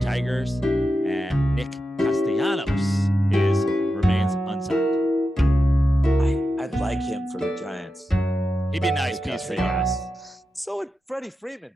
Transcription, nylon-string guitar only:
0, 0, Header, 1, 2, 480
1, 0, Start_track
1, 0, Key_signature, 2, "minor"
1, 0, Tempo, 692042
1, 907, Time_signature, 4, 2, 24, 8
1, 1380, Tempo, 678733
1, 5220, Tempo, 693642
1, 5700, Tempo, 731707
1, 6660, Tempo, 683371
1, 8067, End_track
2, 0, Start_track
2, 0, Title_t, "Nylon-string guitar"
2, 0, Program_c, 0, 24
2, 0, Note_on_c, 0, 47, 65
2, 414, Note_off_c, 0, 47, 0
2, 432, Note_on_c, 0, 62, 48
2, 436, Note_on_c, 0, 64, 41
2, 436, Note_on_c, 0, 67, 47
2, 813, Note_off_c, 0, 62, 0
2, 814, Note_off_c, 0, 64, 0
2, 815, Note_off_c, 0, 67, 0
2, 908, Note_on_c, 0, 49, 61
2, 1367, Note_off_c, 0, 49, 0
2, 1377, Note_on_c, 0, 61, 54
2, 1381, Note_on_c, 0, 64, 43
2, 1382, Note_on_c, 0, 67, 58
2, 1760, Note_off_c, 0, 61, 0
2, 1762, Note_off_c, 0, 64, 0
2, 1763, Note_off_c, 0, 67, 0
2, 1858, Note_on_c, 0, 49, 72
2, 2320, Note_off_c, 0, 49, 0
2, 2328, Note_on_c, 0, 61, 54
2, 2330, Note_on_c, 0, 64, 48
2, 2333, Note_on_c, 0, 67, 53
2, 2333, Note_on_c, 0, 79, 70
2, 2557, Note_off_c, 0, 79, 0
2, 2572, Note_on_c, 0, 71, 74
2, 2721, Note_off_c, 0, 61, 0
2, 2721, Note_off_c, 0, 64, 0
2, 2721, Note_off_c, 0, 67, 0
2, 2801, Note_off_c, 0, 71, 0
2, 2821, Note_on_c, 0, 54, 70
2, 3287, Note_off_c, 0, 54, 0
2, 3298, Note_on_c, 0, 66, 50
2, 3299, Note_on_c, 0, 64, 53
2, 3303, Note_on_c, 0, 70, 62
2, 3676, Note_off_c, 0, 64, 0
2, 3676, Note_off_c, 0, 66, 0
2, 3679, Note_off_c, 0, 70, 0
2, 3767, Note_on_c, 0, 49, 72
2, 4232, Note_off_c, 0, 49, 0
2, 4242, Note_on_c, 0, 64, 52
2, 4248, Note_on_c, 0, 66, 47
2, 4252, Note_on_c, 0, 70, 59
2, 4634, Note_off_c, 0, 64, 0
2, 4638, Note_off_c, 0, 66, 0
2, 4640, Note_off_c, 0, 70, 0
2, 4729, Note_on_c, 0, 59, 71
2, 5203, Note_off_c, 0, 59, 0
2, 5211, Note_on_c, 0, 69, 48
2, 5216, Note_on_c, 0, 71, 47
2, 5220, Note_on_c, 0, 74, 54
2, 5599, Note_off_c, 0, 69, 0
2, 5602, Note_off_c, 0, 71, 0
2, 5605, Note_off_c, 0, 74, 0
2, 5694, Note_on_c, 0, 54, 64
2, 6159, Note_on_c, 0, 69, 40
2, 6160, Note_off_c, 0, 54, 0
2, 6165, Note_on_c, 0, 71, 38
2, 6165, Note_on_c, 0, 74, 45
2, 6166, Note_on_c, 0, 78, 57
2, 6472, Note_off_c, 0, 78, 0
2, 6481, Note_off_c, 0, 74, 0
2, 6489, Note_on_c, 0, 74, 55
2, 6554, Note_off_c, 0, 69, 0
2, 6555, Note_off_c, 0, 71, 0
2, 6643, Note_off_c, 0, 74, 0
2, 6652, Note_on_c, 0, 47, 55
2, 6656, Note_on_c, 0, 54, 48
2, 6657, Note_on_c, 0, 66, 49
2, 6659, Note_on_c, 0, 71, 48
2, 6663, Note_on_c, 0, 74, 49
2, 6664, Note_on_c, 0, 81, 60
2, 6888, Note_off_c, 0, 47, 0
2, 6890, Note_off_c, 0, 54, 0
2, 6890, Note_off_c, 0, 66, 0
2, 6892, Note_off_c, 0, 71, 0
2, 6894, Note_off_c, 0, 74, 0
2, 6894, Note_off_c, 0, 81, 0
2, 8067, End_track
0, 0, End_of_file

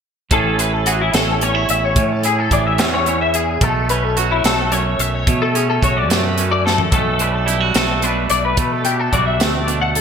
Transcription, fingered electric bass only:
0, 0, Header, 1, 2, 480
1, 0, Start_track
1, 0, Key_signature, 3, "major"
1, 0, Tempo, 550459
1, 276, Time_signature, 6, 3, 24, 8
1, 8724, End_track
2, 0, Start_track
2, 0, Title_t, "Fingered electric bass"
2, 0, Program_c, 0, 33
2, 274, Note_on_c, 0, 33, 96
2, 959, Note_off_c, 0, 33, 0
2, 994, Note_on_c, 0, 33, 93
2, 1439, Note_off_c, 0, 33, 0
2, 1477, Note_on_c, 0, 33, 81
2, 1692, Note_off_c, 0, 33, 0
2, 1707, Note_on_c, 0, 45, 86
2, 2156, Note_off_c, 0, 45, 0
2, 2191, Note_on_c, 0, 33, 84
2, 2429, Note_off_c, 0, 33, 0
2, 2429, Note_on_c, 0, 40, 85
2, 3117, Note_off_c, 0, 40, 0
2, 3150, Note_on_c, 0, 35, 96
2, 3837, Note_off_c, 0, 35, 0
2, 3874, Note_on_c, 0, 35, 92
2, 4319, Note_off_c, 0, 35, 0
2, 4350, Note_on_c, 0, 35, 77
2, 4568, Note_off_c, 0, 35, 0
2, 4598, Note_on_c, 0, 47, 94
2, 5041, Note_off_c, 0, 47, 0
2, 5078, Note_on_c, 0, 35, 81
2, 5310, Note_off_c, 0, 35, 0
2, 5310, Note_on_c, 0, 42, 82
2, 5998, Note_off_c, 0, 42, 0
2, 6034, Note_on_c, 0, 35, 97
2, 6720, Note_off_c, 0, 35, 0
2, 6760, Note_on_c, 0, 35, 97
2, 7203, Note_off_c, 0, 35, 0
2, 7241, Note_on_c, 0, 35, 76
2, 7455, Note_off_c, 0, 35, 0
2, 7481, Note_on_c, 0, 47, 86
2, 7924, Note_off_c, 0, 47, 0
2, 7962, Note_on_c, 0, 35, 82
2, 8198, Note_off_c, 0, 35, 0
2, 8198, Note_on_c, 0, 38, 80
2, 8724, Note_off_c, 0, 38, 0
2, 8724, End_track
0, 0, End_of_file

